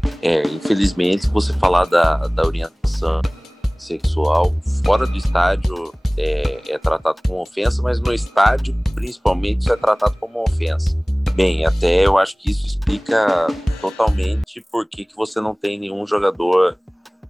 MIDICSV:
0, 0, Header, 1, 3, 480
1, 0, Start_track
1, 0, Tempo, 802139
1, 498, Time_signature, 4, 2, 24, 8
1, 8639, End_track
2, 0, Start_track
2, 0, Title_t, "Sub bass"
2, 0, Program_c, 0, 38
2, 744, Note_on_c, 0, 37, 92
2, 954, Note_off_c, 0, 37, 0
2, 983, Note_on_c, 0, 32, 104
2, 1089, Note_off_c, 0, 32, 0
2, 1223, Note_on_c, 0, 33, 79
2, 1434, Note_off_c, 0, 33, 0
2, 1460, Note_on_c, 0, 32, 105
2, 1568, Note_off_c, 0, 32, 0
2, 1700, Note_on_c, 0, 32, 76
2, 1808, Note_off_c, 0, 32, 0
2, 1825, Note_on_c, 0, 35, 89
2, 1928, Note_off_c, 0, 35, 0
2, 2422, Note_on_c, 0, 39, 97
2, 2742, Note_off_c, 0, 39, 0
2, 2785, Note_on_c, 0, 37, 96
2, 2888, Note_off_c, 0, 37, 0
2, 2901, Note_on_c, 0, 35, 103
2, 3114, Note_off_c, 0, 35, 0
2, 3143, Note_on_c, 0, 33, 81
2, 3354, Note_off_c, 0, 33, 0
2, 3623, Note_on_c, 0, 30, 98
2, 3835, Note_off_c, 0, 30, 0
2, 4583, Note_on_c, 0, 37, 83
2, 4795, Note_off_c, 0, 37, 0
2, 4824, Note_on_c, 0, 32, 99
2, 4931, Note_off_c, 0, 32, 0
2, 5065, Note_on_c, 0, 33, 82
2, 5276, Note_off_c, 0, 33, 0
2, 5303, Note_on_c, 0, 32, 97
2, 5411, Note_off_c, 0, 32, 0
2, 5545, Note_on_c, 0, 32, 77
2, 5652, Note_off_c, 0, 32, 0
2, 5666, Note_on_c, 0, 35, 97
2, 5770, Note_off_c, 0, 35, 0
2, 6264, Note_on_c, 0, 39, 90
2, 6585, Note_off_c, 0, 39, 0
2, 6624, Note_on_c, 0, 37, 91
2, 6729, Note_off_c, 0, 37, 0
2, 6743, Note_on_c, 0, 35, 100
2, 6956, Note_off_c, 0, 35, 0
2, 6984, Note_on_c, 0, 33, 80
2, 7196, Note_off_c, 0, 33, 0
2, 7466, Note_on_c, 0, 30, 104
2, 7678, Note_off_c, 0, 30, 0
2, 8424, Note_on_c, 0, 37, 96
2, 8636, Note_off_c, 0, 37, 0
2, 8639, End_track
3, 0, Start_track
3, 0, Title_t, "Drums"
3, 21, Note_on_c, 9, 36, 109
3, 30, Note_on_c, 9, 38, 53
3, 81, Note_off_c, 9, 36, 0
3, 90, Note_off_c, 9, 38, 0
3, 267, Note_on_c, 9, 38, 81
3, 327, Note_off_c, 9, 38, 0
3, 390, Note_on_c, 9, 38, 83
3, 450, Note_off_c, 9, 38, 0
3, 501, Note_on_c, 9, 36, 104
3, 503, Note_on_c, 9, 42, 82
3, 561, Note_off_c, 9, 36, 0
3, 563, Note_off_c, 9, 42, 0
3, 623, Note_on_c, 9, 42, 51
3, 683, Note_off_c, 9, 42, 0
3, 741, Note_on_c, 9, 36, 71
3, 741, Note_on_c, 9, 42, 66
3, 801, Note_off_c, 9, 36, 0
3, 801, Note_off_c, 9, 42, 0
3, 979, Note_on_c, 9, 42, 107
3, 980, Note_on_c, 9, 36, 101
3, 987, Note_on_c, 9, 37, 109
3, 1039, Note_off_c, 9, 42, 0
3, 1040, Note_off_c, 9, 36, 0
3, 1047, Note_off_c, 9, 37, 0
3, 1103, Note_on_c, 9, 42, 53
3, 1163, Note_off_c, 9, 42, 0
3, 1221, Note_on_c, 9, 36, 88
3, 1221, Note_on_c, 9, 42, 74
3, 1281, Note_off_c, 9, 36, 0
3, 1281, Note_off_c, 9, 42, 0
3, 1344, Note_on_c, 9, 42, 32
3, 1404, Note_off_c, 9, 42, 0
3, 1459, Note_on_c, 9, 36, 102
3, 1460, Note_on_c, 9, 42, 84
3, 1519, Note_off_c, 9, 36, 0
3, 1519, Note_off_c, 9, 42, 0
3, 1581, Note_on_c, 9, 42, 49
3, 1641, Note_off_c, 9, 42, 0
3, 1700, Note_on_c, 9, 36, 86
3, 1701, Note_on_c, 9, 46, 47
3, 1759, Note_off_c, 9, 36, 0
3, 1761, Note_off_c, 9, 46, 0
3, 1826, Note_on_c, 9, 42, 32
3, 1886, Note_off_c, 9, 42, 0
3, 1939, Note_on_c, 9, 36, 120
3, 1940, Note_on_c, 9, 42, 78
3, 1945, Note_on_c, 9, 37, 107
3, 1999, Note_off_c, 9, 36, 0
3, 2000, Note_off_c, 9, 42, 0
3, 2005, Note_off_c, 9, 37, 0
3, 2063, Note_on_c, 9, 42, 53
3, 2123, Note_off_c, 9, 42, 0
3, 2179, Note_on_c, 9, 36, 81
3, 2180, Note_on_c, 9, 42, 67
3, 2239, Note_off_c, 9, 36, 0
3, 2240, Note_off_c, 9, 42, 0
3, 2418, Note_on_c, 9, 42, 84
3, 2419, Note_on_c, 9, 36, 100
3, 2478, Note_off_c, 9, 42, 0
3, 2479, Note_off_c, 9, 36, 0
3, 2541, Note_on_c, 9, 42, 54
3, 2601, Note_off_c, 9, 42, 0
3, 2657, Note_on_c, 9, 42, 62
3, 2659, Note_on_c, 9, 36, 73
3, 2717, Note_off_c, 9, 42, 0
3, 2719, Note_off_c, 9, 36, 0
3, 2899, Note_on_c, 9, 36, 109
3, 2900, Note_on_c, 9, 42, 100
3, 2908, Note_on_c, 9, 37, 110
3, 2959, Note_off_c, 9, 36, 0
3, 2960, Note_off_c, 9, 42, 0
3, 2968, Note_off_c, 9, 37, 0
3, 3022, Note_on_c, 9, 42, 50
3, 3082, Note_off_c, 9, 42, 0
3, 3141, Note_on_c, 9, 36, 86
3, 3144, Note_on_c, 9, 42, 71
3, 3201, Note_off_c, 9, 36, 0
3, 3204, Note_off_c, 9, 42, 0
3, 3377, Note_on_c, 9, 42, 80
3, 3378, Note_on_c, 9, 36, 111
3, 3437, Note_off_c, 9, 42, 0
3, 3438, Note_off_c, 9, 36, 0
3, 3502, Note_on_c, 9, 42, 51
3, 3562, Note_off_c, 9, 42, 0
3, 3620, Note_on_c, 9, 36, 90
3, 3623, Note_on_c, 9, 42, 65
3, 3679, Note_off_c, 9, 36, 0
3, 3683, Note_off_c, 9, 42, 0
3, 3745, Note_on_c, 9, 42, 33
3, 3805, Note_off_c, 9, 42, 0
3, 3857, Note_on_c, 9, 42, 77
3, 3858, Note_on_c, 9, 36, 116
3, 3862, Note_on_c, 9, 37, 115
3, 3917, Note_off_c, 9, 42, 0
3, 3918, Note_off_c, 9, 36, 0
3, 3922, Note_off_c, 9, 37, 0
3, 3979, Note_on_c, 9, 42, 53
3, 4039, Note_off_c, 9, 42, 0
3, 4095, Note_on_c, 9, 42, 66
3, 4097, Note_on_c, 9, 36, 85
3, 4155, Note_off_c, 9, 42, 0
3, 4156, Note_off_c, 9, 36, 0
3, 4335, Note_on_c, 9, 42, 86
3, 4338, Note_on_c, 9, 36, 108
3, 4395, Note_off_c, 9, 42, 0
3, 4398, Note_off_c, 9, 36, 0
3, 4461, Note_on_c, 9, 42, 49
3, 4521, Note_off_c, 9, 42, 0
3, 4579, Note_on_c, 9, 42, 68
3, 4580, Note_on_c, 9, 36, 76
3, 4639, Note_off_c, 9, 42, 0
3, 4640, Note_off_c, 9, 36, 0
3, 4819, Note_on_c, 9, 42, 98
3, 4821, Note_on_c, 9, 36, 105
3, 4827, Note_on_c, 9, 37, 99
3, 4879, Note_off_c, 9, 42, 0
3, 4880, Note_off_c, 9, 36, 0
3, 4887, Note_off_c, 9, 37, 0
3, 4944, Note_on_c, 9, 42, 46
3, 5004, Note_off_c, 9, 42, 0
3, 5063, Note_on_c, 9, 36, 89
3, 5063, Note_on_c, 9, 42, 76
3, 5123, Note_off_c, 9, 36, 0
3, 5123, Note_off_c, 9, 42, 0
3, 5300, Note_on_c, 9, 42, 81
3, 5301, Note_on_c, 9, 36, 110
3, 5360, Note_off_c, 9, 42, 0
3, 5361, Note_off_c, 9, 36, 0
3, 5428, Note_on_c, 9, 42, 51
3, 5488, Note_off_c, 9, 42, 0
3, 5543, Note_on_c, 9, 36, 87
3, 5545, Note_on_c, 9, 42, 67
3, 5603, Note_off_c, 9, 36, 0
3, 5604, Note_off_c, 9, 42, 0
3, 5782, Note_on_c, 9, 36, 111
3, 5784, Note_on_c, 9, 42, 76
3, 5789, Note_on_c, 9, 37, 111
3, 5842, Note_off_c, 9, 36, 0
3, 5844, Note_off_c, 9, 42, 0
3, 5849, Note_off_c, 9, 37, 0
3, 5906, Note_on_c, 9, 42, 55
3, 5966, Note_off_c, 9, 42, 0
3, 6022, Note_on_c, 9, 36, 88
3, 6023, Note_on_c, 9, 42, 67
3, 6082, Note_off_c, 9, 36, 0
3, 6083, Note_off_c, 9, 42, 0
3, 6261, Note_on_c, 9, 42, 85
3, 6263, Note_on_c, 9, 36, 104
3, 6321, Note_off_c, 9, 42, 0
3, 6323, Note_off_c, 9, 36, 0
3, 6382, Note_on_c, 9, 42, 51
3, 6442, Note_off_c, 9, 42, 0
3, 6501, Note_on_c, 9, 42, 64
3, 6503, Note_on_c, 9, 36, 68
3, 6561, Note_off_c, 9, 42, 0
3, 6562, Note_off_c, 9, 36, 0
3, 6629, Note_on_c, 9, 42, 32
3, 6689, Note_off_c, 9, 42, 0
3, 6740, Note_on_c, 9, 42, 99
3, 6742, Note_on_c, 9, 36, 102
3, 6748, Note_on_c, 9, 37, 98
3, 6800, Note_off_c, 9, 42, 0
3, 6802, Note_off_c, 9, 36, 0
3, 6808, Note_off_c, 9, 37, 0
3, 6861, Note_on_c, 9, 42, 50
3, 6921, Note_off_c, 9, 42, 0
3, 6982, Note_on_c, 9, 46, 73
3, 6983, Note_on_c, 9, 36, 84
3, 7042, Note_off_c, 9, 46, 0
3, 7043, Note_off_c, 9, 36, 0
3, 7107, Note_on_c, 9, 42, 34
3, 7167, Note_off_c, 9, 42, 0
3, 7218, Note_on_c, 9, 42, 80
3, 7221, Note_on_c, 9, 36, 106
3, 7278, Note_off_c, 9, 42, 0
3, 7281, Note_off_c, 9, 36, 0
3, 7344, Note_on_c, 9, 42, 52
3, 7403, Note_off_c, 9, 42, 0
3, 7462, Note_on_c, 9, 42, 66
3, 7463, Note_on_c, 9, 36, 85
3, 7522, Note_off_c, 9, 36, 0
3, 7522, Note_off_c, 9, 42, 0
3, 7590, Note_on_c, 9, 42, 33
3, 7650, Note_off_c, 9, 42, 0
3, 7702, Note_on_c, 9, 36, 110
3, 7711, Note_on_c, 9, 38, 56
3, 7762, Note_off_c, 9, 36, 0
3, 7771, Note_off_c, 9, 38, 0
3, 7831, Note_on_c, 9, 38, 55
3, 7891, Note_off_c, 9, 38, 0
3, 7947, Note_on_c, 9, 38, 80
3, 8007, Note_off_c, 9, 38, 0
3, 8070, Note_on_c, 9, 38, 85
3, 8129, Note_off_c, 9, 38, 0
3, 8180, Note_on_c, 9, 49, 93
3, 8182, Note_on_c, 9, 36, 116
3, 8240, Note_off_c, 9, 49, 0
3, 8241, Note_off_c, 9, 36, 0
3, 8301, Note_on_c, 9, 42, 50
3, 8360, Note_off_c, 9, 42, 0
3, 8421, Note_on_c, 9, 42, 69
3, 8423, Note_on_c, 9, 36, 81
3, 8481, Note_off_c, 9, 42, 0
3, 8482, Note_off_c, 9, 36, 0
3, 8639, End_track
0, 0, End_of_file